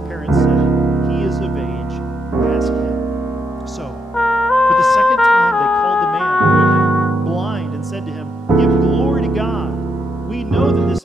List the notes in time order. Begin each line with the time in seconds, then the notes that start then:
Already playing: D2 D3 F3 C4 E4
0.28 C#2 C#3
0.33 F3 B3
0.37 D#4 A#4
2.33 C2 C3
2.38 A#3 D#4
2.43 A#4
4.15 A#4
4.50 C5
5.18 A#4
5.52 G#4
6.19 F#4
6.40 G#2 D#3
6.46 F#3 B3
6.51 A#4
8.49 C#2 C#3 F3 B3 E4 A4
10.51 F#2 C#3
10.55 F3 A#3
10.60 C3 G#4